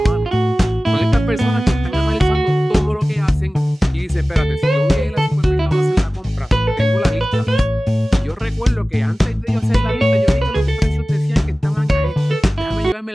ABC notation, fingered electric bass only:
X:1
M:4/4
L:1/16
Q:1/4=112
K:A
V:1 name="Fingered electric bass" clef=bass
A,,,2 A,,2 A,,,2 A,, A,, A,,,2 A,,2 =C,,2 ^C,,2 | D,,2 D,2 D,,2 D, D, D,,2 D,2 =C,,2 ^C,,2 | D,,2 D,2 D,,2 D, D, D,,2 D,2 =G,,,2 ^G,,,2 | A,,,2 A,,2 A,,,2 A,, A,, A,,,2 A,,2 =G,,,2 ^G,,,2 |
A,,,2 A,,2 A,,,2 A,, A,, A,,,2 A,,2 =C,,2 ^C,,2 | D,,2 D,2 D,,2 D, D, D,,2 D,2 =G,,,2 ^G,,,2 |]